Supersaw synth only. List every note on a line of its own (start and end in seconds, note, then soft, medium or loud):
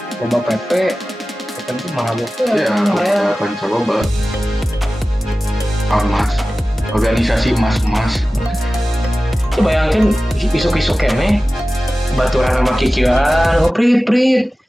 0.00 0.88 F4 medium
0.00 0.88 C5 medium
0.00 0.88 D#5 medium
0.00 0.88 G5 medium
0.00 0.88 G#5 loud
0.90 1.47 C#4 medium
0.90 1.46 G#4 medium
0.90 1.47 C5 medium
0.90 1.47 D#5 medium
0.90 1.47 F5 medium
1.49 2.45 C#4 medium
1.49 2.45 G#4 medium
1.49 2.45 C5 medium
1.49 2.45 D#5 medium
1.49 2.45 G#5 loud
2.47 3.03 C#4 medium
2.47 3.03 G#4 medium
2.47 3.03 C5 medium
2.47 3.03 D#5 medium
2.47 3.03 F5 medium
3.05 3.82 C#4 medium
3.05 3.82 G#4 medium
3.05 3.82 C5 medium
3.05 3.82 D#5 medium
3.05 3.82 G#5 loud
3.84 4.01 C#4 medium
3.84 4.01 G#4 medium
3.84 4.01 C5 medium
3.84 4.01 D#5 medium
3.84 4.01 G#5 medium
4.04 4.60 G#3 medium
4.04 4.60 A#4 medium
4.04 4.60 C5 medium
4.04 4.60 G5 medium
4.62 5.58 G#3 loud
4.62 5.58 G#4 medium
4.62 5.58 C5 medium
5.61 6.17 G#3 medium
5.61 6.17 G#4 medium
5.61 6.17 A#4 medium
5.61 6.17 C5 medium
5.61 6.17 G5 medium
6.19 7.15 G#3 medium
6.19 7.15 G#4 medium
6.19 7.15 A#4 medium
6.19 7.15 C5 medium
6.19 7.15 G#5 loud
7.17 7.74 A#3 medium
7.17 7.74 A#4 medium
7.17 7.74 G#5 medium
7.76 8.72 A#3 medium
7.76 8.72 C5 medium
7.76 8.72 D#5 medium
8.74 9.31 A#3 medium
8.74 9.31 A#4 medium
8.74 9.31 C5 medium
8.74 9.31 D#5 medium
8.74 9.31 G#5 medium
9.33 10.10 A#3 loud
9.33 10.10 A#4 medium
9.33 10.10 C5 medium
9.33 10.10 D#5 medium
9.33 10.10 A#5 loud
10.11 10.29 A#3 medium
10.11 10.29 A#4 medium
10.11 10.29 C5 medium
10.11 10.29 D#5 medium
10.11 10.29 A#5 medium
10.31 10.88 F4 medium
10.90 11.86 F4 loud
10.90 11.86 G#5 loud
11.88 12.45 F4 medium
11.88 12.45 C5 medium
11.88 12.45 D#5 medium
11.88 12.45 G5 medium
11.88 12.45 G#5 medium
13.45 13.71 C#4 medium
13.45 13.71 G#4 medium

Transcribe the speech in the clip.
loba PP PP itu marabok teh Ya, emang rea. beberapa pancaroba gitu. Ormas, organisasi emas-emas. Coba bayangkan isuk-isuk kene baturan sama kikian, oh prit prit